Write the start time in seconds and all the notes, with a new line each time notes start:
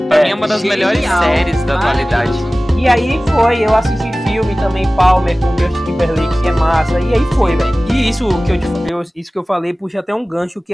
Already playing: D3 G#3 C4 F#4 F#5
0.37 A2 G#3 C4 F#4
0.53 G#3 C4 F#4
0.79 G#3 C4 F4
0.95 C#2 C#3 F4 C5 C#5 D#5 F5, kick, cross-stick, ride
1.10 C5 C#5 F5
1.23 G#3 C4 F4, muted cavaquinho stroke, ride
1.36 C5 C#5 F5, kick, cross-stick, ride
1.53 G#1 G#2 G#3 C4 F4 C5 C#5 F5 G5, kick, ride
1.67 C5 C#5 F5, cross-stick
1.81 G#3 C4 F4 G#5, ride
1.94 C5 C#5 F5, kick, cross-stick, ride
2.10 G#1 C#3 F4 C5 C#5 F5, kick, ride
2.26 G#3 C4 F4 C5 C#5 F5, cross-stick
2.39 F4 C5 C#5 F5, ride
2.52 C5 C#5 F5, kick, ride
2.69 D#2 G#2 G#3 C4 F4, kick, cross-stick, ride
2.84 G#3 C4 F4 C5 C#5 F5
2.96 muted cavaquinho stroke, cross-stick, ride
3.09 A#3 D4 G4 C5 C#5 F5, kick, ride
3.26 E2 E3 D4 A#4 E5 G5, kick, cross-stick, ride
3.41 A#4 E5 F5 G5
3.54 A#3 D4 G4, muted cavaquinho stroke, ride
3.67 A#4 E5 G5, kick, cross-stick, ride
3.84 A#2 E3 A#3 D4 G4 A#4 E5 G5, kick, ride
3.99 A#4 E5 G5, cross-stick
4.13 A#3 D4 G4 A5, ride
4.25 A#4 E5 G5, kick, cross-stick, ride
4.42 A1 A2 G3 C#4 E4 G4 A4 C#5 G5, kick, ride
4.57 G3 C#4 E4 A4 C#5 G5, cross-stick
4.71 G4 A4 C#5 G5, ride
4.84 A4 C#5 G5, kick, ride
5.00 A1 E3 G3 C#4 E4, kick, cross-stick, ride
5.16 G3 C#4 E4 A4 C#5 G5
5.28 muted cavaquinho stroke, cross-stick, ride
5.41 C4 F4 A4 C#5 G5, kick, ride
5.58 D2 D3 F4 A4 C5 D5, kick, cross-stick, ride
5.73 A4 C5 D5
5.86 C4 F4 A4, muted cavaquinho stroke, ride
5.99 A4 C5 D5, kick, cross-stick, ride
6.16 A1 A2 C4 F4 A4 C5 D5 E5, kick, ride
6.31 A4 C5 D5, cross-stick
6.44 C4 F4 A4 E5, ride
6.57 A4 C5 D5, kick, cross-stick, ride
6.73 A1 D3 F4 A4 C5 D5 F5, kick, ride
6.88 C4 F4 A4 C5 D5, cross-stick
7.01 F4 A4 C5 D5, ride
7.15 A4 C5 D5, kick, ride
7.31 A1 A2, kick, cross-stick, ride
7.46 C4 F4 A4 C5 D5
7.60 E5, cross-stick, ride
7.73 F3 B3 D4 A4 C5 D5, kick, ride
7.89 G1 G2 D4 G4 B4 F5, kick, cross-stick, ride
8.05 G4 B4 F5
8.17 muted cavaquinho stroke, ride
8.30 F3 B3 D4 G4 B4 F5, kick, cross-stick, ride
8.47 D2 D3 D4 G4 B4 F5, kick, ride
8.62 F3 B3 D4 G4 B4 F5, cross-stick
8.75 ride